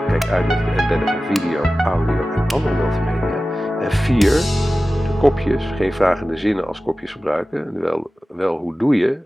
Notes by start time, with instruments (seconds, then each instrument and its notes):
Already playing: supersaw synth C#3 A3 G#4, grand piano A3 C#4 E4 G#4, synth pluck C#5
0.08 fingered electric bass A1
0.21 synth pluck E5, finger snap
0.37 grand piano A3 C#4 E4 G#4
0.50 synth pluck F#5
0.79 synth pluck G#5
0.94 grand piano A3 C#4 E4 G#4
1.07 synth pluck F#5
1.36 finger snap
1.64 fingered electric bass E2, synth pluck E5
1.79 synth pluck F#5
1.93 fingered electric bass A1, supersaw synth E3 F#4
2.08 grand piano A3 C#4 E4 F#4
2.37 fingered electric bass A1
2.50 finger snap
2.65 grand piano A3 C#4 E4 F#4
2.79 grand piano A5
3.07 grand piano F#5
3.22 grand piano A3 C#4 E4 A4
3.64 grand piano E5
3.93 fingered electric bass G#1
4.20 fingered electric bass F#1, supersaw synth E3 A3, grand piano A3 E4 F#4 G#4, kick, crash